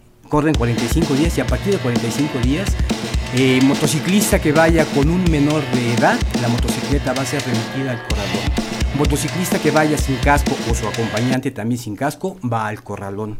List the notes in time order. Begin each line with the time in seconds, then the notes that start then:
0.54 kick, ride
0.77 snare, ride
0.91 kick
1.02 snare, ride
1.14 snare
1.25 kick, ride
1.48 kick, ride
1.72 ride
1.96 snare, ride
2.08 snare
2.19 ride
2.43 kick, ride
2.67 kick, ride
2.79 kick
2.89 snare, ride
3.03 snare
3.14 kick, ride
3.26 ride
3.37 ride
3.61 ride
3.73 snare
3.84 snare, ride
4.08 ride
4.21 snare
4.32 kick, ride
4.55 snare, ride
4.69 kick
4.79 snare, ride
4.92 snare
5.03 kick, ride
5.26 kick, ride
5.50 ride
5.73 snare, ride
5.87 snare
5.97 snare, ride
6.11 snare
6.21 kick, ride
6.34 snare, ride
6.45 snare
6.58 kick, ride
6.68 snare, ride
6.82 snare
6.92 kick, ride
7.07 ride
7.16 ride
7.39 ride
7.53 snare
8.10 kick, crash, ride
8.34 snare, ride
8.47 kick
8.57 snare, ride
8.71 snare
8.81 kick, ride
9.05 kick, ride
9.28 ride
9.52 snare, ride
9.65 snare
9.76 ride
9.99 kick, ride
10.23 kick, ride
10.36 kick
10.46 snare, ride
10.59 snare
10.70 kick, ride
10.83 ride
10.94 ride
11.17 ride
11.30 snare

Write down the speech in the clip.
corren 45 días y a partir de 45 días eh, motociclista que vaya con un menor de edad, la motocicleta va a ser remitida al corralón. Motociclista que vaya sin casco o su acompañante también sin casco, va al corralón.